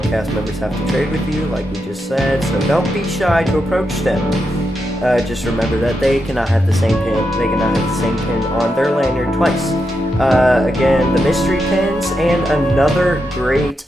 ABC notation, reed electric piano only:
X:1
M:4/4
L:1/16
Q:"Swing 16ths" 1/4=70
K:F#m
V:1 name="Reed electric piano"
[F,B,DA]3 [F,B,DB]8 [F,B,DA] z4 | [F,B,DA]3 [F,B,DA]12- [F,B,DA] | [F,CEA]3 [F,CEB]8 [F,CEA] z4 | [F,CEA]3 [F,CEA]12- [F,CEA] |]